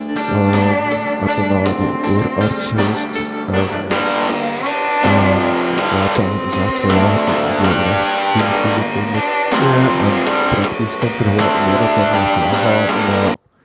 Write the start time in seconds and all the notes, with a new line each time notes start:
Already playing: D2 D3 D4 A4
0.16 D2 G3 D4, closed hi-hat
0.53 D2 D4, kick, snare, closed hi-hat
0.91 D2 A4, closed hi-hat
1.25 D2 D4, closed hi-hat
1.64 D2 D3 C4, kick, closed hi-hat
2.03 D2 D3, closed hi-hat
2.41 D2 G3, closed hi-hat
2.77 D2 G3 D4, snare, closed hi-hat
3.15 D2 A4, closed hi-hat
3.54 F1 D4, snare
3.72 floor tom
3.90 G1 G2 D3 G3 A#3, kick, crash
4.28 G1 G2 D3, ride
4.66 D4, ride
5.02 F1 F2 C3 F3, snare, ride
5.41 ride
5.78 G1 G2 D3 G3, kick, crash
6.15 C4, kick
6.53 muted picked electric bass stroke, muted distorted electric guitar stroke, ride
6.89 D2 D3 A3 D4, kick, ride
7.27 A#3, snare, ride
7.64 G2 G3 D4 G4, kick, ride
8.02 ride
8.39 G1 G2 D3 G3 A#3, kick, ride
8.77 G1 G2 D3, ride
9.14 D4, ride
9.51 F1 F2 C3 F3 C4, snare, ride
9.89 ride
10.26 G1 G2 D3 G3, kick, ride
10.64 A3, kick, ride
11.02 A#3, muted distorted electric guitar stroke, muted picked electric bass stroke, ride
11.39 D2 D3 A3 C4 D4, kick, ride
11.76 D4, high tom
12.14 G2 G3 D4 G4, mid tom
12.33 mid tom
12.52 snare
12.88 G1 G2 D3 G3 A#3, kick, crash
13.27 G1 G2 D3, ride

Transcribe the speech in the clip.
Ehm had dan naar de oorarts geweest. En ehm, ja, had dan gezegd van ja, het, ze legt tinnitus uiteindelijk. En praktisch komt er gewoon op neer dat dat niet echt weggaat, maar